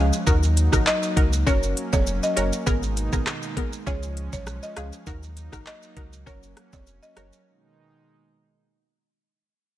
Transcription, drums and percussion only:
0.13 shaker medium
0.13 maracas medium
0.27 kick medium
0.27 shaker medium
0.27 maracas medium
0.43 shaker medium
0.43 maracas soft
0.57 closed hi-hat medium
0.57 maracas soft
0.57 shaker medium
0.73 kick medium
0.73 cross-stick medium
0.73 maracas medium
0.73 shaker medium
0.87 clap loud
0.87 maracas medium
0.87 shaker medium
1.03 shaker medium
1.03 maracas medium
1.17 kick loud
1.17 closed hi-hat medium
1.17 shaker soft
1.33 shaker medium
1.33 maracas medium
1.47 kick loud
1.47 shaker medium
1.47 maracas medium
1.63 shaker medium
1.63 maracas medium
1.77 closed hi-hat medium
1.77 shaker soft
1.93 kick medium
1.93 high timbale medium
1.93 shaker medium
1.93 maracas medium
2.07 shaker medium
2.07 maracas medium
2.23 shaker medium
2.23 maracas medium
2.37 closed hi-hat medium
2.37 shaker medium
2.37 maracas medium
2.53 maracas medium
2.53 shaker medium
2.67 kick medium
2.67 shaker medium
2.67 maracas medium
2.83 shaker medium
2.83 maracas soft
2.97 closed hi-hat medium
2.97 maracas soft
2.97 shaker medium
3.13 kick medium
3.13 maracas medium
3.13 shaker medium
3.27 cross-stick loud
3.27 clap medium
3.27 maracas medium
3.27 shaker medium
3.42 maracas medium
3.42 shaker medium
3.57 kick loud
3.57 closed hi-hat medium
3.57 shaker soft
3.73 maracas medium
3.73 shaker medium
3.87 kick loud
3.87 shaker medium
3.87 maracas medium
4.03 maracas medium
4.03 shaker medium
4.17 closed hi-hat medium
4.17 shaker soft
4.33 kick medium
4.33 shaker medium
4.33 maracas medium
4.47 cross-stick loud
4.47 shaker medium
4.47 maracas medium
4.63 shaker medium
4.63 maracas medium
4.77 cross-stick loud
4.77 closed hi-hat medium
4.77 shaker medium
4.77 maracas medium
4.93 shaker medium
4.93 maracas medium
5.06 kick medium
5.06 shaker medium
5.06 maracas medium
5.23 shaker medium
5.23 maracas soft
5.37 closed hi-hat medium
5.37 shaker medium
5.37 maracas medium
5.53 kick medium
5.53 cross-stick loud
5.53 maracas medium
5.53 shaker medium
5.66 clap loud
5.66 shaker medium
5.66 maracas medium
5.82 shaker medium
5.82 maracas medium
5.97 kick loud
5.97 closed hi-hat medium
5.97 shaker soft
6.13 shaker medium
6.13 maracas medium
6.27 kick loud
6.27 shaker medium
6.27 maracas medium
6.43 shaker medium
6.43 maracas medium
6.57 cross-stick medium
6.57 closed hi-hat medium
6.57 shaker soft
6.73 kick medium
6.73 high timbale medium
6.73 shaker medium
6.73 maracas medium
6.87 shaker medium
6.87 maracas medium
7.03 shaker medium
7.03 maracas medium
7.17 cross-stick loud
7.17 closed hi-hat medium
7.17 shaker medium
7.17 maracas medium
7.33 shaker medium
7.33 maracas medium

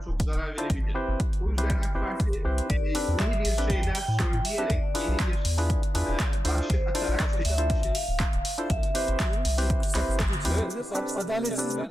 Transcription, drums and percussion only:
0.20 kick loud
0.20 closed hi-hat medium
0.33 closed hi-hat soft
0.58 closed hi-hat soft
0.70 kick loud
0.70 closed hi-hat medium
1.20 kick loud
1.20 closed hi-hat medium
1.33 closed hi-hat soft
1.58 closed hi-hat soft
1.70 kick loud
1.70 closed hi-hat medium
1.83 closed hi-hat soft
2.20 kick loud
2.20 closed hi-hat medium
2.33 closed hi-hat soft
2.58 closed hi-hat soft
2.70 kick loud
2.70 closed hi-hat medium
2.95 open hi-hat loud
3.20 kick loud
3.20 clap loud
3.20 closed hi-hat medium
3.33 closed hi-hat soft
3.45 open hi-hat loud
3.58 closed hi-hat soft
3.70 kick loud
3.70 closed hi-hat medium
3.83 closed hi-hat soft
3.95 open hi-hat loud
4.20 kick loud
4.20 clap loud
4.20 closed hi-hat medium
4.33 closed hi-hat soft
4.45 open hi-hat loud
4.58 closed hi-hat soft
4.70 kick loud
4.70 closed hi-hat medium
4.95 open hi-hat loud
5.20 kick loud
5.20 clap loud
5.20 closed hi-hat medium
5.33 closed hi-hat soft
5.45 open hi-hat loud
5.58 open hi-hat medium
5.70 kick loud
5.70 closed hi-hat medium
5.83 closed hi-hat soft
5.95 open hi-hat loud
6.20 kick loud
6.20 clap loud
6.20 closed hi-hat medium
6.33 closed hi-hat soft
6.45 open hi-hat loud
6.58 closed hi-hat soft
6.70 kick loud
6.70 closed hi-hat medium
6.95 open hi-hat medium
7.20 kick loud
7.20 clap loud
7.20 closed hi-hat medium
7.33 closed hi-hat soft
7.45 open hi-hat loud
7.58 closed hi-hat medium
7.70 kick loud
7.70 closed hi-hat medium
7.83 closed hi-hat medium
7.95 open hi-hat loud
8.20 kick loud
8.20 clap loud
8.20 closed hi-hat medium
8.33 closed hi-hat soft
8.45 open hi-hat loud
8.58 closed hi-hat soft
8.70 kick loud
8.70 closed hi-hat medium
8.83 closed hi-hat soft
8.95 open hi-hat loud
9.08 closed hi-hat soft
9.20 kick loud
9.20 clap loud
9.20 closed hi-hat medium
9.33 closed hi-hat soft
9.45 open hi-hat loud
9.58 open hi-hat medium
9.70 kick loud
9.70 closed hi-hat medium
9.83 closed hi-hat medium
9.95 clap medium
9.95 open hi-hat loud
10.20 kick loud
10.20 clap loud
10.20 closed hi-hat medium
10.33 closed hi-hat soft
10.45 open hi-hat loud
10.58 closed hi-hat soft
10.70 shaker soft
10.95 shaker medium
11.09 shaker soft
11.20 shaker soft
11.45 shaker medium
11.59 shaker soft
11.70 shaker soft

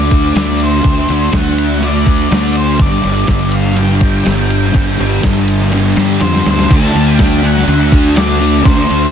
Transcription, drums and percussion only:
0.11 kick medium
0.11 closed hi-hat medium
0.36 snare loud
0.36 closed hi-hat medium
0.60 closed hi-hat medium
0.84 kick loud
0.84 closed hi-hat medium
1.09 closed hi-hat medium
1.33 kick medium
1.33 snare loud
1.33 closed hi-hat loud
1.58 closed hi-hat medium
1.83 closed hi-hat loud
2.06 kick medium
2.06 closed hi-hat medium
2.32 snare loud
2.32 closed hi-hat loud
2.55 closed hi-hat medium
2.79 kick loud
2.79 closed hi-hat loud
3.04 closed hi-hat medium
3.27 kick loud
3.27 snare loud
3.27 closed hi-hat loud
3.52 closed hi-hat medium
3.77 closed hi-hat loud
4.01 kick medium
4.01 closed hi-hat medium
4.26 snare loud
4.26 closed hi-hat loud
4.50 closed hi-hat medium
4.74 kick loud
4.74 closed hi-hat medium
4.99 closed hi-hat medium
5.23 kick medium
5.23 snare loud
5.23 closed hi-hat loud
5.48 closed hi-hat medium
5.61 snare soft
5.72 snare medium
5.72 closed hi-hat loud
5.96 snare medium
5.96 closed hi-hat medium
6.21 snare medium
6.21 closed hi-hat loud
6.35 snare medium
6.46 snare medium
6.46 closed hi-hat medium
6.59 snare medium
6.71 kick loud
6.71 open hi-hat medium
6.71 crash loud
6.95 open hi-hat medium
7.19 kick loud
7.19 snare loud
7.19 open hi-hat loud
7.44 open hi-hat medium
7.57 snare soft
7.68 open hi-hat medium
7.92 kick loud
7.92 open hi-hat medium
8.16 snare loud
8.16 open hi-hat medium
8.41 open hi-hat medium
8.65 kick loud
8.65 open hi-hat medium
8.91 open hi-hat medium

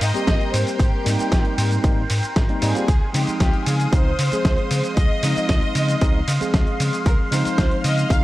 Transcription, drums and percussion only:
0.01 open hi-hat loud
0.01 ride medium
0.01 cabasa medium
0.15 closed hi-hat medium
0.15 cabasa soft
0.27 kick loud
0.27 snare loud
0.27 closed hi-hat medium
0.27 ride medium
0.27 cabasa soft
0.41 closed hi-hat soft
0.54 open hi-hat loud
0.54 ride medium
0.54 cabasa medium
0.67 closed hi-hat medium
0.67 cabasa soft
0.80 kick loud
0.80 closed hi-hat medium
0.80 ride medium
0.80 cabasa soft
1.06 open hi-hat loud
1.06 ride medium
1.06 cabasa medium
1.19 closed hi-hat medium
1.19 cabasa soft
1.32 kick loud
1.32 snare loud
1.32 closed hi-hat medium
1.32 ride medium
1.32 cabasa soft
1.45 closed hi-hat soft
1.58 open hi-hat loud
1.58 ride medium
1.58 cabasa medium
1.71 closed hi-hat soft
1.71 cabasa soft
1.84 kick loud
1.84 closed hi-hat medium
1.84 ride medium
1.84 cabasa soft
2.10 open hi-hat loud
2.10 ride medium
2.10 cabasa medium
2.23 closed hi-hat soft
2.23 cabasa soft
2.36 kick loud
2.36 snare loud
2.36 closed hi-hat medium
2.36 ride medium
2.36 cabasa soft
2.49 closed hi-hat soft
2.62 open hi-hat loud
2.62 ride medium
2.62 cabasa medium
2.75 closed hi-hat soft
2.75 cabasa soft
2.88 kick loud
2.88 closed hi-hat medium
2.88 ride medium
2.88 cabasa soft
3.14 open hi-hat loud
3.14 ride medium
3.14 cabasa medium
3.27 closed hi-hat medium
3.27 cabasa soft
3.40 kick loud
3.40 snare loud
3.40 closed hi-hat medium
3.40 ride medium
3.40 cabasa soft
3.53 closed hi-hat soft
3.66 open hi-hat loud
3.66 ride medium
3.66 cabasa medium
3.80 closed hi-hat soft
3.80 cabasa soft
3.93 kick loud
3.93 closed hi-hat medium
3.93 ride medium
3.93 cabasa soft
4.19 open hi-hat loud
4.19 ride medium
4.19 cabasa medium
4.32 closed hi-hat medium
4.32 cabasa soft
4.45 kick loud
4.45 snare loud
4.45 closed hi-hat medium
4.45 ride medium
4.45 cabasa soft
4.58 closed hi-hat soft
4.71 open hi-hat loud
4.71 ride medium
4.71 cabasa medium
4.84 closed hi-hat medium
4.84 cabasa soft
4.97 kick loud
4.97 closed hi-hat medium
4.97 ride medium
4.97 cabasa soft
5.23 open hi-hat loud
5.23 ride medium
5.23 cabasa medium
5.36 closed hi-hat medium
5.36 cabasa soft
5.49 kick loud
5.49 snare loud
5.49 closed hi-hat medium
5.49 ride medium
5.49 cabasa soft
5.62 closed hi-hat soft
5.75 open hi-hat loud
5.75 ride medium
5.75 cabasa medium
5.88 closed hi-hat medium
5.88 cabasa soft
6.01 kick loud
6.01 closed hi-hat medium
6.01 ride medium
6.01 cabasa soft
6.28 open hi-hat loud
6.28 ride medium
6.28 cabasa medium
6.41 closed hi-hat medium
6.41 cabasa soft
6.54 kick loud
6.54 snare loud
6.54 closed hi-hat medium
6.54 ride medium
6.54 cabasa soft
6.67 closed hi-hat soft
6.80 open hi-hat loud
6.80 ride medium
6.80 cabasa medium
6.93 closed hi-hat medium
6.93 cabasa soft
7.06 kick loud
7.06 closed hi-hat medium
7.06 ride medium
7.06 cabasa soft
7.32 open hi-hat loud
7.32 ride medium
7.32 cabasa medium
7.45 closed hi-hat medium
7.45 cabasa soft
7.58 kick loud
7.58 snare loud
7.58 closed hi-hat medium
7.58 ride medium
7.58 cabasa soft
7.71 closed hi-hat soft
7.84 open hi-hat loud
7.84 ride medium
7.84 cabasa medium
7.98 closed hi-hat medium
7.98 cabasa soft
8.10 kick loud
8.10 closed hi-hat medium
8.10 ride medium
8.10 cabasa soft

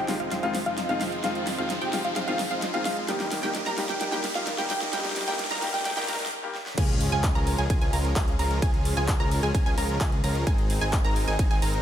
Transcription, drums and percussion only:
0.08 snare medium
0.08 open hi-hat medium
0.20 closed hi-hat soft
0.31 snare medium
0.31 closed hi-hat medium
0.43 closed hi-hat soft
0.55 snare medium
0.55 open hi-hat loud
0.66 closed hi-hat soft
0.78 snare medium
0.78 closed hi-hat medium
0.89 closed hi-hat soft
1.01 snare medium
1.01 open hi-hat loud
1.12 closed hi-hat soft
1.24 snare medium
1.24 closed hi-hat medium
1.35 closed hi-hat soft
1.47 snare medium
1.47 open hi-hat loud
1.58 closed hi-hat soft
1.70 snare medium
1.70 closed hi-hat medium
1.81 closed hi-hat soft
1.93 snare medium
1.93 open hi-hat medium
2.05 closed hi-hat soft
2.16 snare medium
2.16 closed hi-hat medium
2.28 closed hi-hat soft
2.39 snare medium
2.39 open hi-hat loud
2.51 closed hi-hat soft
2.62 snare medium
2.62 closed hi-hat medium
2.74 closed hi-hat soft
2.85 snare medium
2.85 open hi-hat medium
2.97 closed hi-hat soft
3.08 snare medium
3.08 closed hi-hat medium
3.20 snare medium
3.20 closed hi-hat soft
3.31 snare medium
3.31 open hi-hat loud
3.43 snare medium
3.43 closed hi-hat soft
3.55 snare medium
3.55 closed hi-hat medium
3.66 snare medium
3.66 closed hi-hat soft
3.78 snare medium
3.78 open hi-hat medium
3.89 snare medium
3.89 closed hi-hat soft
4.01 snare loud
4.01 closed hi-hat loud
4.12 snare medium
4.12 closed hi-hat soft
4.24 snare loud
4.24 open hi-hat loud
4.35 snare medium
4.35 closed hi-hat soft
4.47 snare loud
4.47 closed hi-hat loud
4.58 snare medium
4.58 closed hi-hat soft
4.70 snare loud
4.70 open hi-hat medium
4.81 snare medium
4.81 closed hi-hat soft
4.93 snare loud
4.93 closed hi-hat loud
4.99 snare medium
5.04 snare medium
5.04 closed hi-hat soft
5.10 snare medium
5.16 snare loud
5.16 open hi-hat loud
5.22 snare medium
5.28 snare medium
5.28 closed hi-hat soft
5.33 snare medium
5.39 snare loud
5.39 closed hi-hat loud
5.45 snare medium
5.51 snare medium
5.51 closed hi-hat soft
5.56 snare medium
5.62 snare loud
5.62 open hi-hat medium
5.68 snare medium
5.74 snare medium
5.74 closed hi-hat soft
5.80 snare medium
5.85 snare loud
5.85 closed hi-hat loud
5.91 snare medium
5.97 snare loud
5.97 closed hi-hat soft
6.03 snare loud
6.08 snare loud
6.08 open hi-hat loud
6.14 snare loud
6.20 snare medium
6.20 closed hi-hat soft
6.26 snare loud
6.55 snare medium
6.66 snare medium
6.78 kick loud
6.78 closed hi-hat loud
6.78 crash loud
6.78 ride medium
6.89 closed hi-hat soft
7.01 open hi-hat loud
7.12 closed hi-hat soft
7.24 kick loud
7.24 clap loud
7.24 closed hi-hat loud
7.24 ride medium
7.35 closed hi-hat soft
7.47 open hi-hat medium
7.58 closed hi-hat soft
7.70 kick loud
7.70 closed hi-hat medium
7.70 ride medium
7.82 closed hi-hat soft
7.93 open hi-hat loud
8.05 closed hi-hat soft
8.16 kick loud
8.16 clap loud
8.16 closed hi-hat loud
8.16 ride medium
8.28 closed hi-hat soft
8.39 open hi-hat loud
8.51 closed hi-hat soft
8.62 kick loud
8.62 closed hi-hat loud
8.62 ride medium
8.74 closed hi-hat soft
8.85 open hi-hat loud
8.97 closed hi-hat soft
9.08 kick loud
9.08 clap loud
9.08 closed hi-hat medium
9.08 ride medium
9.20 closed hi-hat soft
9.31 open hi-hat medium
9.43 closed hi-hat soft
9.55 kick loud
9.55 closed hi-hat loud
9.55 ride medium
9.66 closed hi-hat soft
9.78 open hi-hat loud
9.89 closed hi-hat soft
10.01 kick loud
10.01 clap loud
10.01 closed hi-hat medium
10.01 ride medium
10.12 closed hi-hat soft
10.24 open hi-hat loud
10.35 closed hi-hat soft
10.47 kick loud
10.47 closed hi-hat medium
10.47 ride medium
10.58 closed hi-hat soft
10.70 open hi-hat loud
10.81 closed hi-hat soft
10.93 kick loud
10.93 clap loud
10.93 closed hi-hat medium
10.93 ride medium
11.05 closed hi-hat soft
11.16 open hi-hat medium
11.28 closed hi-hat soft
11.39 kick loud
11.39 closed hi-hat medium
11.39 ride medium
11.51 closed hi-hat soft
11.62 open hi-hat loud
11.74 closed hi-hat soft

